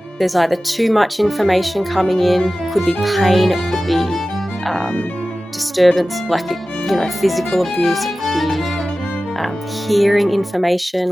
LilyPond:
<<
  \new Staff \with { instrumentName = "Violin" } { \time 3/4 \key d \minor \tempo 4 = 154 d''2~ d''8 r8 | d''8 f''8 e''8 f''8 d''8 g''8 | f''8 e''8 f''8 aes''8 g''8 aes''8 | f''8 a''8 g''8 a''8 g''8 f''16 ees''16 |
ees''4 cis''4 r4 | d''8 f''8 e''8 f''8 d''8 g''8 | f''8 e''8 f''8 aes''8 g''8 aes''8 | a''8 bes''16 a''16 f''8 e''16 d''16 \tuplet 3/2 { c''4 bes'8 } |
a'2~ a'8 r8 | }
  \new Staff \with { instrumentName = "Violin" } { \time 3/4 \key d \minor f'2~ f'8 r8 | d'8 f'8 e'8 f'8 d'8 g'8 | f'8 e'8 f'8 aes'8 g'8 aes'8 | f'8 a'8 g'8 a'8 g'8 f'16 ees'16 |
ees'4 cis'4 r4 | d'8 f'8 e'8 f'8 d'8 g'8 | f'8 e'8 f'8 aes'8 g'8 aes'8 | a'8 bes'16 a'16 f'8 e'16 d'16 \tuplet 3/2 { c'4 bes8 } |
a2~ a8 r8 | }
  \new Staff \with { instrumentName = "Viola" } { \time 3/4 \key d \minor f'2~ f'8 r8 | d'8 f'8 e'8 f'8 d'8 g'8 | f'8 e'8 f'8 aes'8 g'8 aes'8 | f'8 d'8 f'8 d'8 g8 bes8 |
cis'8 a8 f'8 e'8 d'8 cis'8 | f8 a8 f8 a8 f8 a8 | aes8 b8 aes8 b8 aes8 b8 | d'4 d'4 d'4 |
d'2 cis'8 r8 | }
  \new Staff \with { instrumentName = "Cello" } { \clef bass \time 3/4 \key d \minor d2~ d8 r8 | d,8 f,8 e,8 f,8 d,8 g,8 | f,8 e,8 f,8 aes,8 g,8 aes,8 | f,2 g,4 |
a,2~ a,8 r8 | d,2.~ | d,2. | f,2 g,4 |
a,2~ a,8 r8 | }
>>